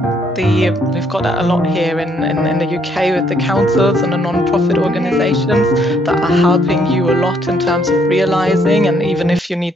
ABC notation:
X:1
M:4/4
L:1/16
Q:1/4=77
K:Eb
V:1 name="Grand piano"
g e f d4- d e2 f g e2 f g | f2 B =A G2 F2 G2 A2 B3 G | F2 E2 G2 F c B3 =A B4 |]
V:2 name="Grand piano" clef=bass
B,,2 A,,2 C,2 B,, F, E,3 D, E,4 | D, C, B,, C, D,2 E, F, E,2 D, C, B,, C, D, E, | F, D, E, C,4- C, D,2 E, F, D,2 E, F, |]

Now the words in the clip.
the we've got that a lot here in, in, in the UK with the councils and the non-profit mm-hmm. organizations mm-hmm. that are helping you a lot in terms of realizing and even if you need